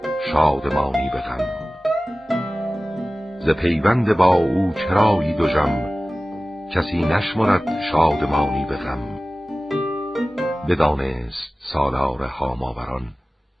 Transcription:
0.00 0.21 F2 medium
0.00 0.18 A3 medium
0.00 2.06 C4 medium
0.00 0.26 F4 medium
0.04 0.69 C5 medium
0.26 0.89 F3 medium
0.26 0.70 F4 medium
0.71 1.38 F4 medium
0.71 0.77 C5 medium
0.93 1.56 C3 medium
0.93 1.36 F5 loud
1.39 2.26 F4 medium
1.39 1.81 D#5 medium
1.61 2.24 F3 medium
1.85 2.26 F5 medium
2.07 2.26 C4 medium
2.29 2.91 C3 medium
2.29 2.95 E3 medium
2.29 4.73 G3 medium
2.29 2.96 C4 medium
2.29 2.73 E4 medium
2.29 4.38 E5 loud
2.74 3.39 E4 medium
2.96 3.59 E3 medium
2.96 4.05 C4 medium
3.40 4.98 E4 medium
3.63 4.26 G2 medium
4.06 4.95 C4 soft
4.28 4.92 E3 medium
4.28 4.76 A#4 medium
4.74 7.44 G3 medium
4.74 4.98 C5 medium
4.97 5.60 G2 medium
4.97 5.64 D4 medium
4.97 5.40 D5 medium
5.42 6.09 G4 medium
5.42 5.67 D5 medium
5.64 6.28 D3 medium
5.64 6.76 D4 medium
5.64 6.07 F5 medium
6.09 7.65 G4 medium
6.32 6.95 G2 medium
6.78 7.65 D4 medium
6.99 7.63 D3 medium
6.99 7.14 D5 medium
7.44 7.65 B3 medium
7.44 7.67 D#5 medium
7.67 8.30 G2 medium
7.67 8.34 D4 medium
7.67 8.10 F5 medium
8.11 8.78 G4 medium
8.11 8.33 F5 medium
8.33 8.98 D3 medium
8.33 9.47 D4 medium
8.33 8.76 G5 medium
8.80 10.35 G4 medium
9.03 9.66 G2 medium
9.48 10.36 D4 medium
9.71 10.34 D3 medium
9.71 10.16 G4 medium
10.15 10.36 B3 medium
10.15 10.21 A#4 medium
10.38 10.68 F2 medium
10.38 10.68 F3 medium
10.38 10.68 C4 medium
10.38 10.68 F4 medium
10.38 10.50 C5 loud

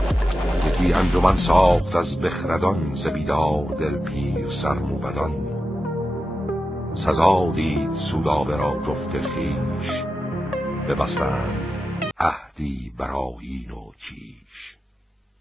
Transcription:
0.00 0.51 G1 loud
0.00 1.77 F3 medium
0.00 1.77 C4 medium
0.00 1.79 F4 medium
0.10 kick loud
0.22 cross-stick medium
0.32 closed hi-hat medium
0.53 0.84 F1 loud
0.74 cross-stick medium
0.74 closed hi-hat medium
0.86 1.26 F1 loud
0.95 snare loud
0.95 clap medium
1.17 closed hi-hat medium
1.28 1.48 F1 loud
1.28 kick medium
1.28 closed hi-hat soft
1.38 high tom medium
1.50 1.79 G1 loud
1.50 high tom medium
1.59 closed hi-hat medium
1.71 mid tom medium
1.80 3.49 F2 medium
1.80 3.49 C3 medium
1.80 3.49 G#3 medium
1.80 2.37 C5 medium
1.80 crash medium
2.44 3.00 C5 loud
3.08 3.64 D#5 medium
3.51 5.19 C#2 medium
3.51 5.19 G#2 medium
3.51 5.19 F3 medium
3.72 4.28 C5 medium
4.36 5.13 A#4 medium
5.21 6.90 D#2 medium
5.21 6.90 A#2 medium
5.21 6.89 G3 medium
5.21 5.77 A#4 medium
5.85 6.41 A#4 medium
6.49 7.05 G4 medium
6.91 8.60 C2 medium
6.91 8.60 G2 medium
6.91 8.60 E3 medium
7.12 7.69 G4 medium
7.76 8.54 E4 medium
8.61 10.30 F2 medium
8.61 10.30 C3 medium
8.61 10.30 G#3 medium
8.61 9.18 C5 loud
9.25 9.81 C5 medium
9.89 10.45 D#5 medium
10.32 12.00 C#2 medium
10.32 12.00 G#2 medium
10.32 12.00 F3 medium
10.53 11.09 C5 loud
11.17 11.94 A#4 medium
12.02 12.11 D#2 medium
12.02 12.11 A#2 medium
12.02 12.11 G3 medium
12.02 12.11 D#5 loud

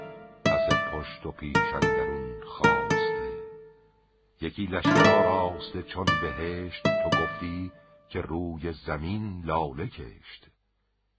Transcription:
0.00 1.40 A4 soft
0.00 1.39 A#4 soft
0.00 0.70 D5 medium
0.00 0.45 E5 medium
0.00 0.52 F5 medium
0.46 1.95 E5 medium
0.71 2.31 D5 medium
1.55 1.88 A#4 medium
1.82 2.70 A4 medium
2.64 2.96 A#4 medium
2.90 4.81 A4 medium
4.85 7.27 D4 soft
4.85 7.13 E4 soft
4.91 5.10 F4 medium
4.95 6.86 A4 medium
4.95 6.81 A#4 medium
5.00 6.07 D5 medium
5.04 6.54 E5 medium
6.07 7.12 D5 medium
6.85 8.34 E5 medium
7.12 8.72 D5 medium

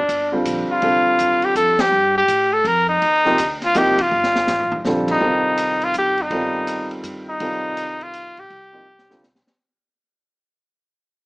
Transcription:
0.00 0.35 D4 medium
0.09 0.44 G1 medium
0.09 hi-hat pedal medium
0.09 ride medium
0.32 0.79 D3 medium
0.32 0.80 G3 medium
0.32 0.80 C4 medium
0.32 0.80 F4 medium
0.32 0.80 A4 medium
0.45 0.68 A#1 medium
0.45 hi-hat pedal medium
0.45 ride medium
0.69 1.46 F4 medium
0.69 muted upright bass stroke soft
0.82 1.04 C2 medium
0.82 1.84 D3 medium
0.82 1.84 G3 soft
0.82 1.85 C4 medium
0.82 1.85 F4 soft
0.82 1.85 A4 medium
0.82 ride medium
1.06 muted upright bass stroke soft
1.18 1.54 D#2 medium
1.18 hi-hat pedal medium
1.18 ride medium
1.42 1.56 G4 medium
1.42 ride soft
1.55 1.91 F2 medium
1.55 1.82 A4 medium
1.55 hi-hat pedal medium
1.55 ride medium
1.79 2.16 G4 medium
1.79 snare medium
1.79 ride medium
1.91 2.27 G2 medium
2.18 2.55 G4 medium
2.28 2.64 A2 medium
2.28 hi-hat pedal medium
2.28 ride medium
2.53 2.69 A4 medium
2.64 3.00 F2 loud
2.64 2.88 A#4 medium
2.64 ride medium
2.89 3.58 D#4 medium
3.02 3.37 D#2 medium
3.02 ride medium
3.25 3.37 C3 medium
3.25 3.37 F3 medium
3.25 3.37 A#3 medium
3.25 3.37 D#4 medium
3.25 3.37 G4 medium
3.25 snare soft
3.38 3.74 D2 medium
3.38 hi-hat pedal medium
3.38 ride medium
3.62 3.79 F4 medium
3.62 snare soft
3.62 ride medium
3.74 4.10 C2 medium
3.74 3.96 C3 medium
3.74 3.96 F3 medium
3.74 3.96 A#3 medium
3.74 3.97 D#4 medium
3.74 3.97 G4 medium
3.74 4.03 G4 medium
3.74 hi-hat pedal medium
3.74 ride medium
3.98 4.86 F4 medium
3.98 kick medium
3.98 ride medium
4.11 4.47 G1 medium
4.23 snare soft
4.36 snare medium
4.47 4.84 A1 medium
4.47 snare medium
4.47 hi-hat pedal medium
4.60 floor tom medium
4.72 floor tom medium
4.85 5.20 A#1 medium
4.85 5.22 D3 medium
4.85 5.21 G3 medium
4.85 5.20 C4 medium
4.85 5.21 F4 medium
4.85 5.22 A4 medium
4.85 snare medium
5.08 5.86 D#4 medium
5.08 kick medium
5.08 crash medium
5.21 5.90 C2 medium
5.21 6.23 D#3 medium
5.21 6.24 G3 soft
5.21 6.23 C4 soft
5.21 6.24 F4 soft
5.21 6.24 A4 medium
5.57 hi-hat pedal medium
5.57 ride medium
5.82 5.96 F4 medium
5.82 ride soft
5.94 6.28 G2 medium
5.94 hi-hat pedal medium
5.94 ride medium
5.98 6.23 G4 medium
6.18 ride soft
6.22 6.93 D#4 medium
6.30 7.00 G1 medium
6.30 7.33 D#3 medium
6.30 7.33 G3 medium
6.30 7.33 C4 medium
6.30 7.33 F4 medium
6.30 7.33 A4 medium
6.30 ride medium
6.67 hi-hat pedal medium
6.67 ride medium
6.91 ride soft
7.03 7.38 G2 medium
7.03 hi-hat pedal medium
7.03 ride medium
7.29 8.04 D#4 medium
7.40 8.33 C2 medium
7.40 8.42 D#3 medium
7.40 8.43 G3 soft
7.40 8.43 C4 soft
7.40 8.43 F4 soft
7.40 8.43 A4 medium
7.40 ride medium
7.77 hi-hat pedal soft
7.77 ride medium
8.01 8.41 F4 medium
8.01 ride soft
8.13 hi-hat pedal soft
8.13 ride medium
8.37 8.50 B1 medium
8.37 9.24 G4 loud
8.37 ride soft
8.50 9.43 C2 medium
8.50 ride soft
8.73 8.85 C3 medium
8.73 8.85 F3 medium
8.73 8.85 A#3 medium
8.73 8.86 D#4 medium
8.73 8.86 G4 medium
8.99 snare soft
9.09 9.21 D3 medium
9.09 9.22 G3 medium
9.09 9.22 C4 medium
9.09 9.22 F4 medium
9.09 9.22 A4 medium
9.09 snare medium
9.23 snare medium
9.23 hi-hat pedal medium
9.35 snare medium
9.47 snare medium

